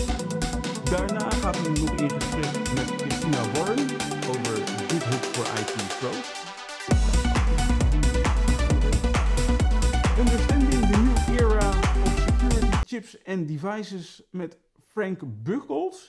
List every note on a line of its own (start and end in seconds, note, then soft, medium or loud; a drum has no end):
0.00 5.97 D3 medium
0.00 3.29 A3 medium
0.00 5.97 B3 medium
0.00 riser medium
0.08 0.16 B1 medium
0.08 0.11 D4 medium
0.08 0.15 F#5 loud
0.08 snare soft
0.08 closed hi-hat medium
0.08 high conga medium
0.19 0.24 F#3 medium
0.19 0.26 B4 medium
0.19 closed hi-hat medium
0.30 0.35 A3 medium
0.30 0.37 B4 medium
0.30 closed hi-hat medium
0.42 0.50 F#1 medium
0.42 0.49 B3 loud
0.42 0.49 F#5 medium
0.42 snare medium
0.42 open hi-hat medium
0.53 0.61 B1 medium
0.53 0.58 D4 medium
0.53 0.60 B4 medium
0.53 closed hi-hat medium
0.53 high conga medium
0.64 0.69 F#3 medium
0.64 0.71 B4 medium
0.64 snare medium
0.64 closed hi-hat medium
0.75 0.80 A3 loud
0.75 closed hi-hat medium
0.86 0.95 B1 loud
0.86 0.91 B3 loud
0.86 0.93 B4 medium
0.86 open hi-hat loud
0.98 1.06 B1 medium
0.98 1.00 D4 loud
0.98 1.05 B4 medium
0.98 closed hi-hat medium
1.09 1.12 F#3 medium
1.09 1.16 E5 medium
1.09 closed hi-hat medium
1.20 1.27 A3 medium
1.20 1.27 B4 medium
1.20 closed hi-hat medium
1.31 1.39 B1 medium
1.31 1.38 B3 loud
1.31 1.38 B4 medium
1.31 snare medium
1.31 open hi-hat medium
1.31 high conga medium
1.42 1.51 B1 medium
1.42 1.49 D4 loud
1.42 1.49 D5 loud
1.42 closed hi-hat medium
1.53 1.56 F#3 medium
1.53 1.61 B4 medium
1.53 snare medium
1.53 closed hi-hat medium
1.53 high conga medium
1.65 1.72 A3 medium
1.65 1.72 B4 medium
1.65 closed hi-hat medium
1.76 1.84 B1 medium
1.76 1.79 B3 medium
1.76 open hi-hat loud
1.87 1.95 B1 medium
1.87 1.90 D4 medium
1.87 1.94 B4 medium
1.87 closed hi-hat medium
1.87 high conga medium
1.98 2.03 F#3 medium
1.98 2.05 E5 medium
1.98 closed hi-hat medium
2.09 2.14 A3 medium
2.09 2.17 B4 medium
2.09 closed hi-hat medium
2.21 2.29 F#1 medium
2.21 2.28 B3 loud
2.21 2.28 B4 medium
2.21 snare medium
2.21 open hi-hat medium
2.32 2.40 B1 medium
2.32 2.37 D4 medium
2.32 2.39 B4 medium
2.32 closed hi-hat medium
2.32 high conga medium
2.43 2.48 F#3 medium
2.43 2.50 F#5 medium
2.43 snare medium
2.43 closed hi-hat medium
2.54 2.59 A3 loud
2.54 2.61 B4 medium
2.54 closed hi-hat medium
2.65 2.74 B1 medium
2.65 2.70 B3 loud
2.65 2.72 B4 medium
2.65 open hi-hat loud
2.76 2.85 B1 medium
2.76 2.80 D4 loud
2.76 2.84 F#5 medium
2.76 snare medium
2.76 closed hi-hat medium
2.88 2.91 F#3 medium
2.88 2.95 B4 medium
2.88 closed hi-hat medium
2.99 3.06 A3 medium
2.99 3.06 B4 medium
2.99 closed hi-hat medium
3.10 3.18 B1 medium
3.10 3.17 B3 loud
3.10 3.17 F#5 medium
3.10 snare medium
3.10 open hi-hat medium
3.21 3.30 B1 medium
3.21 3.29 D4 loud
3.21 3.28 B4 medium
3.21 closed hi-hat medium
3.33 3.36 G3 medium
3.33 5.99 G3 medium
3.33 3.40 G5 loud
3.33 snare medium
3.33 closed hi-hat medium
3.33 high conga medium
3.44 3.51 B3 medium
3.44 3.51 G4 medium
3.44 closed hi-hat medium
3.55 3.63 G1 loud
3.55 3.58 D4 medium
3.55 3.62 G4 medium
3.55 snare medium
3.55 open hi-hat loud
3.66 3.74 G1 medium
3.66 3.69 G4 medium
3.66 3.73 G5 loud
3.66 closed hi-hat medium
3.66 high conga medium
3.78 3.82 G3 medium
3.78 3.85 G4 medium
3.78 snare medium
3.78 closed hi-hat medium
3.89 3.93 B3 medium
3.89 3.96 G4 medium
3.89 closed hi-hat medium
4.00 4.08 D2 medium
4.00 4.07 D4 loud
4.00 4.07 G5 medium
4.00 snare medium
4.00 open hi-hat loud
4.11 4.19 G1 medium
4.11 4.18 G4 medium
4.11 4.16 G4 medium
4.11 closed hi-hat medium
4.11 high conga medium
4.22 4.27 G3 medium
4.22 4.29 G4 medium
4.22 snare medium
4.22 closed hi-hat medium
4.34 4.38 B3 loud
4.34 closed hi-hat medium
4.45 4.53 G1 loud
4.45 4.49 D4 loud
4.45 4.52 G4 medium
4.45 snare medium
4.45 open hi-hat loud
4.56 4.64 G1 medium
4.56 4.63 G4 medium
4.56 4.59 G4 loud
4.56 closed hi-hat medium
4.67 4.70 G3 medium
4.67 4.74 F#5 loud
4.67 snare medium
4.67 closed hi-hat medium
4.78 4.85 B3 medium
4.78 4.85 G4 medium
4.78 closed hi-hat medium
4.89 4.98 G1 medium
4.89 4.96 D4 loud
4.89 4.96 G4 medium
4.89 snare medium
4.89 open hi-hat loud
4.89 high conga medium
5.00 5.09 G1 medium
5.00 5.08 G4 loud
5.00 5.08 E5 loud
5.00 closed hi-hat medium
5.12 5.15 G3 medium
5.12 5.19 G4 medium
5.12 snare medium
5.12 closed hi-hat medium
5.12 high conga medium
5.23 5.30 B3 medium
5.23 5.30 G4 medium
5.23 snare medium
5.23 closed hi-hat medium
5.34 5.42 G1 medium
5.34 5.37 D4 medium
5.34 snare medium
5.34 open hi-hat loud
5.45 5.54 G1 medium
5.45 5.52 G4 medium
5.45 5.48 G4 medium
5.45 snare medium
5.45 closed hi-hat medium
5.45 high conga medium
5.57 5.61 G3 medium
5.57 5.64 F#5 loud
5.57 snare loud
5.57 closed hi-hat medium
5.68 5.73 B3 medium
5.68 5.75 G4 medium
5.68 snare medium
5.68 closed hi-hat medium
5.79 5.87 D2 medium
5.79 5.86 D4 loud
5.79 5.86 G4 medium
5.79 snare loud
5.79 open hi-hat loud
5.90 5.98 G1 medium
5.90 5.95 G4 medium
5.90 5.97 G4 medium
5.90 snare medium
5.90 closed hi-hat medium
5.90 high conga medium
6.01 6.06 G3 medium
6.12 6.17 B3 loud
6.24 6.28 D4 loud
6.35 6.38 G4 loud
6.46 6.49 G3 medium
6.57 6.64 B3 medium
6.69 6.76 D4 loud
6.80 6.87 G4 loud
6.91 6.94 F#3 medium
6.91 6.98 F#5 loud
6.91 kick loud
6.91 closed hi-hat medium
6.91 crash loud
6.91 high conga medium
7.02 7.09 A3 medium
7.02 7.09 B4 medium
7.02 closed hi-hat soft
7.13 7.21 B1 medium
7.13 7.16 B3 medium
7.13 7.20 B4 medium
7.13 open hi-hat loud
7.25 7.33 B1 medium
7.25 7.27 D4 medium
7.25 7.32 F#5 medium
7.25 7.32 F#5 loud
7.25 closed hi-hat soft
7.25 high conga medium
7.36 7.40 F#3 medium
7.36 7.43 B4 medium
7.36 kick loud
7.36 clap loud
7.36 closed hi-hat loud
7.47 7.52 A3 medium
7.47 7.54 B4 medium
7.47 closed hi-hat soft
7.58 7.66 F#1 medium
7.58 7.65 B3 loud
7.58 7.65 F#5 medium
7.58 open hi-hat loud
7.69 7.77 B1 medium
7.69 7.74 D4 medium
7.69 7.76 B4 medium
7.69 closed hi-hat soft
7.69 high conga medium
7.81 7.85 F#3 medium
7.81 7.88 B4 medium
7.81 kick loud
7.81 closed hi-hat loud
7.92 7.96 A3 loud
7.92 closed hi-hat soft
8.03 8.11 B1 medium
8.03 8.08 B3 loud
8.03 8.10 B4 medium
8.03 open hi-hat loud
8.14 8.22 B1 medium
8.14 8.17 D4 loud
8.14 8.21 B4 medium
8.14 closed hi-hat soft
8.25 8.28 F#3 medium
8.25 8.32 E5 medium
8.25 8.32 E5 loud
8.25 kick loud
8.25 clap loud
8.25 closed hi-hat loud
8.36 8.44 A3 medium
8.36 8.43 B4 medium
8.36 8.44 B4 medium
8.36 closed hi-hat soft
8.48 8.56 B1 loud
8.48 8.55 B3 loud
8.48 8.55 B4 medium
8.48 open hi-hat loud
8.48 high conga medium
8.59 8.67 B1 medium
8.59 8.66 D4 loud
8.59 8.66 D5 medium
8.59 closed hi-hat soft
8.70 8.73 F#3 medium
8.70 8.77 B4 medium
8.70 kick loud
8.70 closed hi-hat medium
8.70 high conga medium
8.81 8.88 A3 medium
8.81 8.88 B4 medium
8.81 closed hi-hat soft
8.92 9.01 B1 medium
8.92 8.95 B3 medium
8.92 kick medium
8.92 open hi-hat loud
9.03 9.12 B1 medium
9.03 9.06 D4 medium
9.03 9.11 B4 medium
9.03 closed hi-hat soft
9.03 high conga medium
9.15 9.20 F#3 medium
9.15 9.22 E5 loud
9.15 kick loud
9.15 clap loud
9.15 closed hi-hat medium
9.26 9.31 A3 medium
9.26 9.33 B4 medium
9.26 closed hi-hat soft
9.37 9.45 F#1 medium
9.37 9.44 B3 loud
9.37 9.44 B4 medium
9.37 open hi-hat loud
9.48 9.57 B1 medium
9.48 9.53 D4 medium
9.48 9.55 B4 medium
9.48 9.56 B4 medium
9.48 closed hi-hat soft
9.48 high conga medium
9.60 9.64 F#3 medium
9.60 9.67 F#5 medium
9.60 9.67 F#5 loud
9.60 kick loud
9.60 closed hi-hat loud
9.71 9.75 A3 loud
9.71 9.78 B4 medium
9.71 closed hi-hat soft
9.82 9.90 B1 loud
9.82 9.87 B3 loud
9.82 9.89 B4 medium
9.82 open hi-hat loud
9.93 10.01 B1 medium
9.93 9.96 D4 loud
9.93 10.00 F#5 medium
9.93 10.00 F#5 loud
9.93 closed hi-hat soft
10.04 10.07 F#3 medium
10.04 10.11 B4 medium
10.04 10.12 B4 medium
10.04 kick loud
10.04 clap loud
10.04 closed hi-hat medium
10.16 10.23 A3 medium
10.16 10.23 B4 medium
10.16 closed hi-hat soft
10.27 10.35 B1 medium
10.27 10.34 B3 loud
10.27 10.34 F#5 medium
10.27 open hi-hat loud
10.38 10.46 B1 medium
10.38 10.45 D4 loud
10.38 10.45 B4 medium
10.38 closed hi-hat soft
10.49 10.52 G3 medium
10.49 10.56 G5 loud
10.49 kick loud
10.49 closed hi-hat medium
10.49 high conga medium
10.60 10.67 B3 medium
10.60 10.67 G4 medium
10.60 closed hi-hat soft
10.72 10.80 G1 medium
10.72 10.74 D4 medium
10.72 10.79 G4 medium
10.72 open hi-hat loud
10.83 10.91 G1 medium
10.83 10.86 G4 medium
10.83 10.90 G5 medium
10.83 10.90 G5 loud
10.83 closed hi-hat soft
10.83 high conga medium
10.94 10.99 G3 medium
10.94 11.01 G4 medium
10.94 kick loud
10.94 clap loud
10.94 closed hi-hat medium
11.05 11.10 B3 medium
11.05 11.12 G4 medium
11.05 closed hi-hat soft
11.16 11.24 D2 medium
11.16 11.23 D4 loud
11.16 11.23 G5 medium
11.16 open hi-hat loud
11.27 11.36 G1 medium
11.27 11.35 G4 medium
11.27 11.32 G4 medium
11.27 11.35 G4 medium
11.27 closed hi-hat soft
11.27 high conga medium
11.39 11.43 G3 medium
11.39 11.46 G4 medium
11.39 kick loud
11.39 closed hi-hat medium
11.50 11.55 B3 loud
11.50 closed hi-hat soft
11.61 11.69 G1 loud
11.61 11.66 D4 loud
11.61 11.68 G4 medium
11.61 open hi-hat loud
11.72 11.80 G1 medium
11.72 11.75 G4 loud
11.72 11.79 G4 medium
11.72 closed hi-hat soft
11.83 11.86 G3 medium
11.83 11.90 F#5 medium
11.83 kick loud
11.83 clap loud
11.83 closed hi-hat medium
11.95 12.02 B3 medium
11.95 12.02 G4 medium
11.95 closed hi-hat soft
12.06 12.14 G1 loud
12.06 12.13 D4 loud
12.06 12.13 G4 medium
12.06 open hi-hat loud
12.06 high conga medium
12.17 12.25 G1 medium
12.17 12.24 G4 loud
12.17 12.24 E5 medium
12.17 closed hi-hat soft
12.28 12.31 G3 medium
12.28 12.35 G4 medium
12.28 kick loud
12.28 closed hi-hat medium
12.28 high conga medium
12.39 12.47 B3 medium
12.39 12.46 G4 medium
12.39 closed hi-hat soft
12.51 12.59 G1 medium
12.51 12.54 D4 medium
12.51 kick medium
12.51 open hi-hat loud
12.62 12.70 G1 medium
12.62 12.69 G4 medium
12.62 12.65 G4 medium
12.62 closed hi-hat soft
12.62 high conga medium
12.73 12.78 G3 medium
12.73 12.80 F#5 medium
12.73 kick loud
12.73 clap loud
12.73 closed hi-hat medium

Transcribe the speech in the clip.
Daarna gaat hij nog in gesprek met Christina Warren over GitHub voor IT Pros. Lijkt me ook een bijzonder interessant onderwerp. Understanding the New Era of Security Chips and Devices met Frank Buchholz.